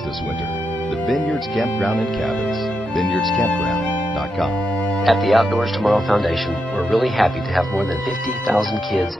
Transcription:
<<
  \new Staff \with { instrumentName = "Violin" } { \time 6/8 \key c \major \tempo 4. = 40 g''4 f''8 g''8 e''4 | a''4 g''8 f''4 d''8 | e''4. b''4 g''8 | }
  \new Staff \with { instrumentName = "Violin" } { \time 6/8 \key c \major r8 b'4 c''8 c''4 | c''4. b'4. | c''4. b'8 c''8 d''8 | }
  \new Staff \with { instrumentName = "Viola" } { \time 6/8 \key c \major r8 g'4 g'8 g'4 | d'4. d'4. | c'2. | }
  \new Staff \with { instrumentName = "Cello" } { \clef bass \time 6/8 \key c \major e,4. a,4. | f,4. g,4. | c2. | }
>>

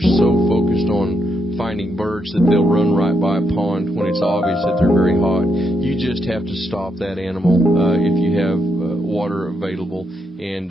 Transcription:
\new Staff \with { instrumentName = "Reed electric piano" } { \time 6/8 \key aes \mixolydian \tempo 4. = 48 << { r2. | r2 c''16 ees''16 f''16 c''16~ | c''16 r2 r8. | r2. | } \\ { <ees, ges bes des' f' g' aes'>2. | <f bes c' ees' aes'>2. | <ees, f ges bes des' f' aes'>2. | <f bes c' ees' aes'>2. | } >> }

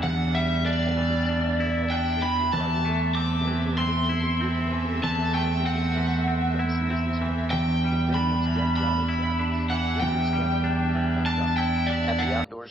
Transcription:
<<
  \new Staff \with { instrumentName = "Lead electric guitar" } { \time 4/4 \key e \minor \tempo 4 = 96 fis''8 e''8 d''2 g''8 b''8 | a''4 d'''4 c'''2 | a''8 g''8 fis''2 r4 | g''4 b''4 b''4. fis''8 |
g''2 a''8 g''8 d''8 fis''8 | }
  \new Staff \with { instrumentName = "String section" } { \time 4/4 \key e \minor << { e''1~ | e''1~ | e''1~ | e''1~ |
e''1 | } \\ { <d' g'>1 | <c' a'>1~ | <c' a'>1 | <d' g'>1~ |
<d' g'>1 | } >> }
  \new Staff \with { instrumentName = "Clean electric guitar" } { \time 4/4 \key e \minor <e, e d' e'>8 g8 d'8 e8 d'8 e'8 d'8 e8 | e8 a8 c'8 e8 c'8 e'8 c'8 e8 | e8 a8 c'8 e8 c'8 e'8 c'8 e8 | e,8 g8 d'8 e8 d'8 e'8 d'8 e8 |
e,8 g8 d'8 e8 d'8 e'8 d'8 e8 | }
  \new Staff \with { instrumentName = "Picked electric bass" } { \clef bass \time 4/4 \key e \minor e,1 | e,1 | e,1 | e,1 |
e,1 | }
>>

